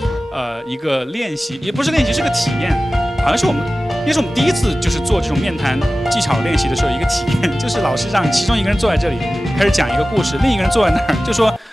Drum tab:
CC |x---------------|x---------------|----------------|----------------|
RD |----------------|--x-x-x-x-x-x-x-|x-x-x-x-x-x-x-x-|x-x-x-x-x-x-x-x-|
HH |----------------|----------------|----------------|----------------|
SD |------------oooo|----o-------o---|----o-------o---|----o-------o---|
BD |o---------------|o-----o-o-o-----|------o-o-o-----|o-----o-o-o-----|

CC |----------------|----------------|
RD |x-x-x-x-x-x-----|x-x-x-x-x-x-x-x-|
HH |----------------|p---------------|
SD |----o-------oooo|----o-------o---|
BD |------o-o-o-----|o-----o-o-o-----|